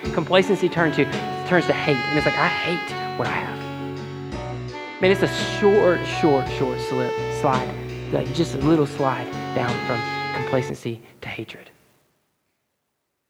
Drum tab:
RD |xxxxxx|xxxxxx|xxxxxx|xxxxxx|
SD |---o--|---o--|---o--|---o--|
BD |o-----|o-----|o-----|o-----|

RD |xxxxxx|
SD |---o--|
BD |o-----|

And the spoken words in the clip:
Complacency turns to turns to hate, and it's like I hate what I have. Man, it's a short, short, short slip slide, like just a little slide down from complacency to hatred.